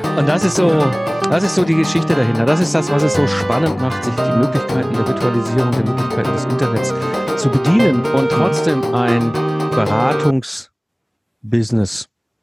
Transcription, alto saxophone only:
\new Staff \with { instrumentName = "Alto saxophone" } { \time 4/4 \key c \minor \tempo 4 = 116 g'16 bes16 d'16 f'16 g'16 bes'16 c''16 des''16 d''16 g'16 r4. | r4 r16 f'16 aes'16 c''16 b'4 r4 | ees''8. c''16 bes'16 aes'16 g'16 e'16 f'4 r8. a'16 | bes'16 d'16 g'16 bes'16 c''16 bes'16 a'16 c''16 bes'16 aes'16 g'16 f'16 c''8 bes'8~ |
\key ees \major bes'8. g'8. f'8 g'4 c''8 bes'8 | }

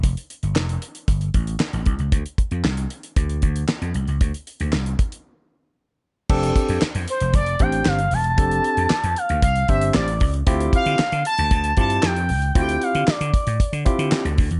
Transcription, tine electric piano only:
\new Staff \with { instrumentName = "Tine electric piano" } { \time 4/4 \key f \major \tempo 4 = 115 r1 | r1 | r1 | <c' d' g' a'>4 r4. <c' d' g' c''>8 r4 |
<c' d' g' a'>4 r4. <c' d' g' c''>8 r4 | <c' e' f' g'>4 r4. <c' e' f' g'>8 r4 | <c' e' f' ges' g'>4 r4. <c' e' f' g'>8 r4 | }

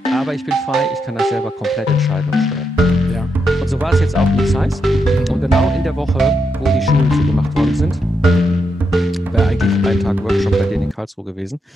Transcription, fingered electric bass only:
\new Staff \with { instrumentName = "Fingered electric bass" } { \clef bass \time 12/8 \key f \lydian \tempo 4. = 88 r1. | f,,4. f,,4 f,,8 g,,4 g,,16 r16 g,,4 d,8 | c,4. c,4 g,8 d,4 d,16 r16 d,4 a,,8 | f,4. f,4 c,8 g,4 g,16 r16 g,4 d,8 | }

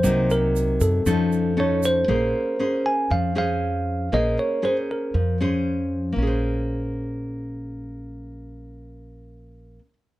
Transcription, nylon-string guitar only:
\new Staff \with { instrumentName = "Nylon-string guitar" } { \time 4/4 \key bes \minor \tempo 4 = 118 << { <ges bes ees'>2 <des' ees' a'>4 <des' ees' a'>4 | <des' aes' c''>4 <des' aes' c''>4. <des' aes' c''>4. | <des' aes' c''>4 <des' aes' c''>4 r8 <des' aes' c''>4. | <bes des' aes' c''>1~ |
<bes des' aes' c''>1 | } \\ { c2 f2 | bes2 f2 | bes2 f2 | r1 |
r1 | } >> }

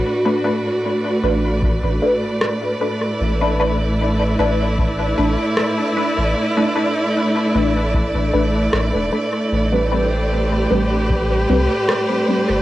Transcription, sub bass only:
\new Staff \with { instrumentName = "Sub bass" } { \clef bass \time 4/4 \key b \phrygian \tempo 4 = 76 r4. a,,8. a,,16 r4. | a,,4. a,,4 a,,16 r4 a,,16 | r4. a,,8. a,,16 a,,8 a,,16 e,,16 r8 | a,,4. a,,4 c,16 r4 g,,16 | }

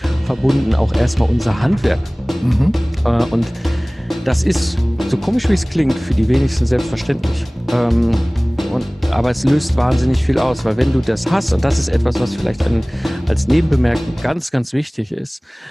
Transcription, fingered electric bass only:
\new Staff \with { instrumentName = "Fingered electric bass" } { \clef bass \time 4/4 \key f \major \tempo 4 = 134 bes,,8. c,16 d,8 bes,,8 f,,16 r16 g,,8. a,,16 g,,8 | f,,8. c,16 f,8 c,8 a,,8 g,,8 a,,8 bes,,8 | bes,,8 r16 bes,,8. bes,,8 f,8 bes,8 g,8 g,,8 | f,,8. c,16 f,8 c,8 a,,8 g,,8 a,,8 bes,,8 |
bes,,8 r16 bes,,8. bes,,8 f,8 bes,8 g,8 g,,8 | f,,8. c,16 f,8 c,8 a,,8 g,,8 a,,8 bes,,8 | bes,,8 r16 bes,,8. bes,,8 f,8 bes,8 g,8 g,,8 | f,,8. c,16 f,8 c,8 a,,8 g,,8 a,,8 bes,,8 | }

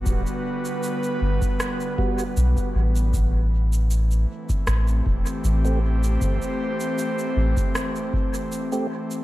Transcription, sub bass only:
\new Staff \with { instrumentName = "Sub bass" } { \clef bass \time 4/4 \key a \dorian \tempo 4 = 78 d,,8 r4 g,,8 r4 b,,8 a,,8~ | a,,4. r8 a,,8 e,,8 a,,4 | g,,8 r4 a,,8 r2 | }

